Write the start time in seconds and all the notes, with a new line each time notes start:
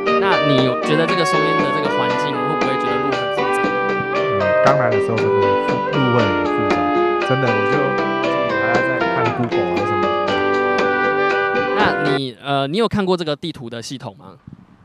Already playing: D#2 G4
0.06 D#3 G3 A#3 D#4 G4 D#5, high bongo, high conga, claves, maracas
0.31 D#4 D5, high bongo, high conga, maracas
0.58 high bongo, high conga, maracas
0.73 D#5
0.81 D2 G3 A#3 D#4 F#4 G4 D5, high bongo, high conga, maracas
0.90 C5
1.00 D5
1.07 C#5, muted steel-string acoustic guitar stroke, high bongo, high conga, low conga, claves, maracas
1.32 A3 D4 F#4 A4, high conga, maracas
1.57 G1 D3 A3 D4 F#4, high bongo, low bongo, high conga, claves, maracas
1.84 B4 D5, high bongo, high conga, maracas
2.09 B2 D3 B3 D4, high bongo, high conga, maracas
2.34 G#4, high bongo, high conga
2.61 G5, high bongo, high conga, claves, maracas
2.86 D2 D3 G3 B3 G4, high bongo, high conga, maracas
3.10 G4 D5, muted steel-string acoustic guitar stroke, high bongo, high conga, maracas
3.36 D3 G3 B3 G4 B4, high conga, claves
3.64 C2 D3 B3 G4, high bongo, low bongo, high conga, maracas
3.89 G4, high bongo, high conga, maracas
4.14 C3 D#3 G3 C4 G4 D5, high bongo, high conga, claves, maracas
4.40 D#4 C5, high bongo, high conga, maracas
4.66 high bongo, high conga, maracas
4.91 G1 D#3 G3 C4 G4, high bongo, high conga, maracas
5.17 B4, muted steel-string acoustic guitar stroke, high bongo, high conga, low conga, claves, maracas
5.41 D3 G3 B3 G4 B4, high conga
5.68 D2 D3 G3 B3 G4, high bongo, low bongo, high conga, claves, maracas
5.87 C5
5.93 A#4 D5, high bongo, high conga, maracas
6.18 D3 G#3 D4 F4, high bongo, high conga, maracas
6.45 G#4, high bongo, high conga, maracas
6.70 F4, high bongo, high conga, claves, maracas
6.94 G1 G#3 D4 F4, high bongo, high conga, maracas
7.20 G4 D5, muted steel-string acoustic guitar stroke, high bongo, high conga, maracas
7.45 B1 D3 G3 B3 G4 B4, high conga, claves, maracas
7.72 C2 G4, high bongo, low bongo, high conga, maracas
7.98 E4, high bongo, high conga, maracas
8.23 C3 E3 G3 C4 E4 D5, high bongo, high conga, claves, maracas
8.49 C4 C5, high bongo, high conga, maracas
8.74 high bongo, high conga, maracas
8.99 F2 E3 G3 C4 E4 F4 A#4, high bongo, high conga, maracas
9.25 muted steel-string acoustic guitar stroke, high bongo, high conga, low conga, claves, maracas
9.51 F3 G#3 C4 F4 G#4, high conga
9.76 G2 F3 C4 F4 G#4, high bongo, low bongo, high conga, claves, maracas
10.03 D5, high conga, maracas
10.27 B2 D3 G3 B3 D4 G4, high bongo, high conga, maracas
10.53 high bongo, high conga, maracas
10.78 G4 B4, high bongo, high conga, claves, maracas
11.03 D2 D3 G3 B3 G4, high bongo, high conga, maracas
11.18 D5
11.29 B4 D5, muted steel-string acoustic guitar stroke, high bongo, high conga, maracas
11.54 D2 D3 G3 B3 G4 B4, high conga, claves
11.64 B4 C5
11.79 C2 D3 G3 B3 F4 G4 B4, high bongo, low bongo, high conga, maracas
12.05 G4, high bongo, low conga, maracas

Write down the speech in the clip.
那你觉得这个松烟的这个环境会不会觉得路很复杂？呃，刚来的时候真的复路会很复杂，真的，我就 自己还要在看 Google 还是什么，对。这样。那你呃，你有看过这个地图的系统吗？